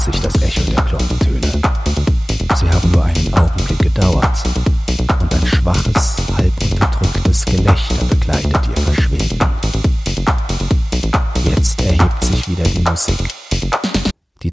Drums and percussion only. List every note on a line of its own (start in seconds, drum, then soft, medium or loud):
0.02 closed hi-hat soft
0.13 open hi-hat medium
0.24 closed hi-hat medium
0.35 kick loud
0.35 closed hi-hat medium
0.35 crash medium
0.56 open hi-hat loud
0.56 ride medium
0.67 closed hi-hat medium
0.78 kick loud
0.78 clap loud
0.78 closed hi-hat medium
0.99 open hi-hat medium
0.99 ride medium
1.10 closed hi-hat medium
1.21 kick loud
1.21 closed hi-hat medium
1.43 open hi-hat loud
1.43 ride medium
1.53 closed hi-hat medium
1.64 kick loud
1.64 clap loud
1.64 closed hi-hat medium
1.75 closed hi-hat soft
1.86 open hi-hat loud
1.86 ride medium
1.97 closed hi-hat medium
2.07 kick loud
2.07 closed hi-hat medium
2.29 open hi-hat loud
2.29 ride medium
2.40 closed hi-hat medium
2.50 kick loud
2.50 clap loud
2.50 closed hi-hat medium
2.72 open hi-hat medium
2.72 ride medium
2.83 closed hi-hat medium
2.94 kick loud
2.94 closed hi-hat medium
3.15 open hi-hat loud
3.15 ride medium
3.26 closed hi-hat medium
3.37 kick loud
3.37 clap loud
3.37 closed hi-hat medium
3.48 closed hi-hat soft
3.58 open hi-hat loud
3.58 ride medium
3.69 closed hi-hat medium
3.80 kick loud
3.80 closed hi-hat medium
4.02 open hi-hat loud
4.02 ride medium
4.12 closed hi-hat medium
4.23 kick loud
4.23 clap loud
4.23 closed hi-hat medium
4.45 open hi-hat medium
4.45 ride medium
4.56 closed hi-hat medium
4.66 kick loud
4.66 closed hi-hat medium
4.88 open hi-hat loud
4.88 ride medium
4.99 closed hi-hat medium
5.09 kick loud
5.09 clap loud
5.09 closed hi-hat medium
5.20 closed hi-hat soft
5.31 open hi-hat loud
5.31 ride medium
5.42 closed hi-hat medium
5.53 kick loud
5.53 closed hi-hat medium
5.74 open hi-hat loud
5.74 ride medium
5.85 closed hi-hat medium
5.96 kick loud
5.96 clap loud
5.96 closed hi-hat medium
6.17 open hi-hat loud
6.17 ride medium
6.28 closed hi-hat medium
6.39 kick loud
6.39 closed hi-hat medium
6.61 open hi-hat loud
6.61 ride medium
6.71 closed hi-hat soft
6.82 kick loud
6.82 clap loud
6.82 closed hi-hat medium
6.93 closed hi-hat soft
7.04 open hi-hat loud
7.04 ride medium
7.14 closed hi-hat soft
7.25 kick loud
7.25 closed hi-hat medium
7.47 open hi-hat loud
7.47 ride medium
7.58 closed hi-hat medium
7.68 kick loud
7.68 clap loud
7.68 closed hi-hat medium
7.90 open hi-hat loud
7.90 ride medium
8.01 closed hi-hat medium
8.12 kick loud
8.12 closed hi-hat medium
8.33 open hi-hat loud
8.33 ride medium
8.44 closed hi-hat medium
8.55 kick loud
8.55 clap loud
8.55 closed hi-hat medium
8.66 closed hi-hat soft
8.76 open hi-hat medium
8.76 ride medium
8.87 closed hi-hat medium
8.98 kick loud
8.98 closed hi-hat medium
9.19 open hi-hat loud
9.19 ride medium
9.30 closed hi-hat medium
9.41 kick loud
9.41 clap loud
9.41 closed hi-hat medium
9.63 open hi-hat medium
9.63 ride medium
9.73 closed hi-hat medium
9.84 kick loud
9.84 closed hi-hat medium
10.06 open hi-hat loud
10.06 ride medium
10.17 closed hi-hat medium
10.27 kick loud
10.27 clap loud
10.27 closed hi-hat medium
10.38 closed hi-hat soft
10.49 open hi-hat medium
10.49 ride medium
10.60 closed hi-hat medium
10.71 kick loud
10.71 closed hi-hat medium
10.92 open hi-hat loud
10.92 ride medium
11.03 closed hi-hat medium
11.14 kick loud
11.14 clap loud
11.14 closed hi-hat medium
11.35 open hi-hat medium
11.35 ride medium
11.46 closed hi-hat medium
11.57 kick loud
11.57 closed hi-hat medium
11.79 open hi-hat loud
11.79 ride medium
11.89 closed hi-hat medium
12.00 kick loud
12.00 clap loud
12.00 closed hi-hat medium
12.11 closed hi-hat soft
12.22 open hi-hat medium
12.22 ride medium
12.33 closed hi-hat medium
12.43 closed hi-hat medium
12.65 open hi-hat loud
12.65 ride medium
12.76 closed hi-hat medium
12.86 clap loud
12.86 closed hi-hat medium
13.08 open hi-hat medium
13.08 ride medium
13.19 closed hi-hat medium
13.30 closed hi-hat medium
13.51 open hi-hat loud
13.51 ride medium
13.62 closed hi-hat medium
13.73 clap loud
13.73 closed hi-hat medium
13.84 snare medium
13.84 closed hi-hat soft
13.94 snare medium
13.94 open hi-hat medium
13.94 ride medium
14.05 snare medium
14.05 closed hi-hat medium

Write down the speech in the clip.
sich das Echo der Glockentöne. Sie haben nur einen Augenblick gedauert, und ein schwaches, halb unterdrücktes Gelächter begleitet ihr Verschwinden. Jetzt erhebt sich wieder die Musik. Die